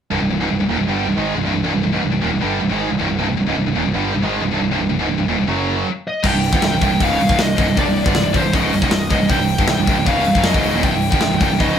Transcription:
0.11 C1 C2 G2
0.21 C1 C2 G2
0.30 C1 C2 G2
0.40 C#1 C#2 G#2
0.50 C1 C2 G2
0.59 C1 C2 G2
0.68 D#1 D#2 A#2
0.78 C1 C2 G2
0.88 G1 G2 D3 G3
1.08 C1 C2 G2
1.17 G#1 G#2 D#3 G#3
1.36 C1 C2 G2
1.45 C1 C2 G2
1.56 C1 C2 G2
1.64 C1 C2 G2
1.74 C1 C2 G2
1.83 C1 C2 G2
1.92 C#1 C#2 G#2
2.02 C1 C2 G2
2.12 C1 C2 G2
2.22 D#1 D#2 A#2
2.31 C1 C2 G2
2.41 G1 G2 D3 G3
2.61 C1 C2 G2
2.69 G#1 G#2 D#3 G#3
2.89 C1 C2 G2
2.99 C1 C2 G2
3.09 C1 C2 G2
3.19 C1 C2 G2
3.27 C1 C2 G2
3.37 C1 C2 G2
3.46 C#1 C#2 G#2
3.56 C1 C2 G2
3.66 C1 C2 G2
3.75 D#1 D#2 A#2
3.85 C1 C2 G2
3.94 G1 G2 D3 G3
4.14 C1 C2 G2
4.23 G#1 G#2 D#3 G#3
4.43 C1 C2 G2
4.51 C1 C2 G2
4.61 C1 C2 G2
4.71 C1 C2 G2
4.80 C1 C2 G2
4.89 C1 C2 G2
4.99 C#1 C#2 G#2
5.09 C1 C2 G2
5.18 C1 C2 G2
5.28 D#1 D#2 A#2
5.38 C1 C2 G2
5.47 F#1 F#2 C#3 F#3
6.08 D#5
6.23 C1 C2 G2 G5, kick, crash
6.33 C1 C2 G2
6.43 open hi-hat
6.53 G1 G2 D3, kick
6.62 C1 C2 G2 G5, snare, open hi-hat
6.72 C1 C2 G2
6.81 C1 C2 G2, kick, open hi-hat
6.91 C1 C2 G2
7.00 C#1 C#2 G#2 C#3 F5, kick, open hi-hat
7.20 C1 C2 G2, open hi-hat
7.29 C1 C2 G2, kick
7.39 C1 C2 G2 D#5, snare, open hi-hat
7.57 C#1 C#2 G#2, kick, open hi-hat
7.67 C1 C2 G2
7.77 C1 C2 G2 D5, kick, open hi-hat
7.86 C1 C2 G2
7.96 open hi-hat
8.04 G1 G2 D3, kick
8.15 C1 C2 G2, snare, open hi-hat
8.23 C1 C2 G2
8.33 C1 C2 G2 C5, kick, open hi-hat
8.43 C1 C2 G2
8.53 C#1 C#2 G#2 C#3 D#5, kick, open hi-hat
8.72 C1 C2 G2, open hi-hat
8.82 C1 C2 G2, kick
8.90 C1 C2 G2, snare, open hi-hat
9.10 C#1 C#2 G#2 D#5, kick, open hi-hat
9.19 C1 C2 G2
9.28 C1 C2 G2 G5, kick, open hi-hat
9.38 C1 C2 G2
9.48 open hi-hat
9.58 G1 G2 D3, kick
9.68 C1 C2 G2 G5, snare, open hi-hat
9.77 C1 C2 G2
9.86 C1 C2 G2, kick, open hi-hat
9.96 C1 C2 G2
10.05 C#1 C#2 G#2 C#3 F5, kick, open hi-hat
10.24 C1 C2 G2, open hi-hat
10.34 F#1 F#2 C#3 F#3, kick
10.44 D#5, snare, open hi-hat
10.54 C#1 C#2 G#2 C#3, kick
10.63 open hi-hat
10.73 D#1 D#2 A#2
10.83 C1 C2 G2 G5, kick, open hi-hat
10.92 C1 C2 G2
11.02 open hi-hat
11.11 G1 G2 D3, kick
11.20 C1 C2 G2, snare, open hi-hat
11.31 C1 C2 G2
11.40 C1 C2 G2 G5, kick, open hi-hat
11.49 C1 C2 G2
11.59 C#1 C#2 G#2 C#3 D#5, kick, open hi-hat

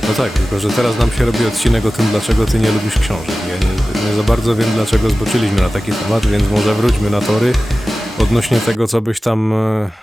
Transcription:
0.03 snare, open hi-hat
0.20 open hi-hat
0.36 kick, open hi-hat
0.53 open hi-hat
0.69 snare, open hi-hat
0.85 snare
1.01 kick, open hi-hat
1.17 kick, open hi-hat
1.34 snare, open hi-hat
1.50 open hi-hat
1.66 kick, open hi-hat
1.83 open hi-hat
1.99 snare, open hi-hat
2.15 open hi-hat
2.31 kick, open hi-hat
2.47 kick, open hi-hat
2.64 snare, open hi-hat
2.79 open hi-hat
2.95 kick, open hi-hat
3.12 open hi-hat
3.28 snare, open hi-hat
3.45 open hi-hat
3.61 kick, open hi-hat
3.78 kick, open hi-hat
3.95 snare, open hi-hat
4.11 open hi-hat
4.27 kick, open hi-hat
4.44 open hi-hat
4.61 snare, open hi-hat
4.77 open hi-hat
4.93 kick, open hi-hat
5.09 kick, open hi-hat
5.26 snare, open hi-hat
5.42 open hi-hat
5.58 kick, open hi-hat
5.75 open hi-hat
5.91 snare, open hi-hat
6.07 open hi-hat
6.23 kick, open hi-hat
6.40 kick, open hi-hat
6.56 snare, open hi-hat
6.72 open hi-hat
6.89 kick, open hi-hat
7.05 open hi-hat
7.21 snare, open hi-hat
7.37 open hi-hat
7.54 kick, open hi-hat
7.70 kick, open hi-hat
7.87 snare, open hi-hat
8.04 open hi-hat
8.20 kick, open hi-hat
8.37 open hi-hat
8.53 snare, open hi-hat
8.70 open hi-hat

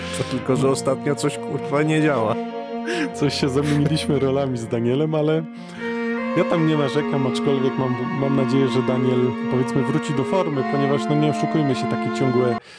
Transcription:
Already playing: F2
0.00 F3 C4 C5
0.22 D#3
0.44 A#2 C#3 A#3 A#4
0.68 F3
0.91 A#3
1.15 C#4
1.37 A#3
1.59 F3
1.83 C#3
2.05 F3
2.28 A#3
2.50 C#4
2.73 A#3
2.94 F3
3.14 F2 C#3
3.39 F3
3.59 A#3
3.81 C#4
4.02 A#3
4.23 F3
4.45 C#3
4.66 F3
4.89 A#3
5.12 C#4
5.36 A#3
5.57 F3
5.78 A#3 A#4
6.17 C5 C#5 A#5
6.58 A#4
6.98 A#3 G#4
7.39 C#5 A#5
7.59 F4
7.78 F#4
8.17 A#3 F4
8.56 C#5 A#5
8.97 G#4
9.35 A#3 A#4
9.77 C#5 A#5
10.14 G#4
10.53 A3 F#4 F5 C6
10.92 F4 F5 C6
11.32 D#4
11.69 A3 F4
12.09 F5 C6
12.51 F#4

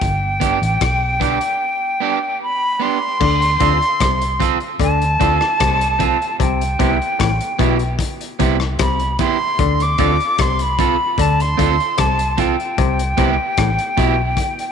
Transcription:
Already playing: G5
0.02 G1, kick, closed hi-hat
0.40 B3 D4 G4, kick, closed hi-hat
0.62 A1, closed hi-hat
0.81 B1, kick, cross-stick, closed hi-hat
1.20 B3 D4 G4, kick, closed hi-hat
1.41 closed hi-hat
2.00 B3 D4 G4
2.42 B5
2.80 B3 D4 G4 C6
3.20 D2 D3, kick, crash
3.42 closed hi-hat
3.60 D2 D3 C4 F4 A4, kick, closed hi-hat
3.82 closed hi-hat
4.00 C2 C3, kick, cross-stick, closed hi-hat
4.21 closed hi-hat
4.40 C4 F4 A4, kick, closed hi-hat
4.60 closed hi-hat
4.80 D2 D3 A5, kick, closed hi-hat
5.02 closed hi-hat
5.20 D2 D3 C4 F4 A4, kick, closed hi-hat
5.41 cross-stick
5.60 C2 C3, kick, cross-stick, closed hi-hat
5.81 closed hi-hat
5.99 C4 F4 A4, kick, closed hi-hat
6.22 closed hi-hat
6.40 C2 C3 G5, kick, closed hi-hat
6.61 closed hi-hat
6.79 C2 C3 B3 E4 G4, kick, closed hi-hat
7.02 closed hi-hat
7.19 A1 A2, kick, cross-stick, closed hi-hat
7.41 closed hi-hat
7.59 B1 B2 B3 E4 G4, kick, closed hi-hat
7.79 closed hi-hat
7.99 kick, closed hi-hat
8.21 closed hi-hat
8.39 C2 C3 B3 E4 G4, kick, closed hi-hat
8.60 cross-stick
8.79 C2 C3 B5, kick, cross-stick, closed hi-hat
8.99 closed hi-hat
9.19 B3 E4 G4 C6, kick, closed hi-hat
9.59 D2 D3, kick, closed hi-hat
9.80 D6, closed hi-hat
9.98 D2 D3 C4 F4 A4, kick, closed hi-hat
10.20 closed hi-hat
10.38 C2 C3 C6, kick, cross-stick, closed hi-hat
10.59 B5, closed hi-hat
10.79 C4 F4 A4, kick, closed hi-hat
11.18 D2 D3 A5, kick, closed hi-hat
11.40 C6, closed hi-hat
11.57 D2 D3 C4 F4 A4, kick, closed hi-hat
11.80 closed hi-hat
11.98 C2 C3 A5, kick, cross-stick, closed hi-hat
12.19 closed hi-hat
12.38 C4 F4 A4 G5, kick, closed hi-hat
12.60 closed hi-hat
12.78 C2 C3, kick, closed hi-hat
12.99 closed hi-hat
13.17 C2 C3 B3 E4 G4, kick, closed hi-hat
13.57 A1 A2, kick, cross-stick, closed hi-hat
13.79 closed hi-hat
13.97 B1 B2 B3 E4 G4, kick, closed hi-hat
14.37 kick, closed hi-hat
14.59 closed hi-hat

